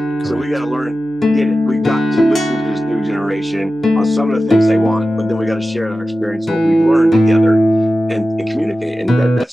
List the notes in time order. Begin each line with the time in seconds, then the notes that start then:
Already playing: D3 F#4
1.22 A3
1.85 D3 F#4
2.17 E4
2.35 F#4
3.83 A3
4.50 A2 E4
4.85 C4
6.47 E3
7.12 A2 E4
9.08 B2
9.40 C3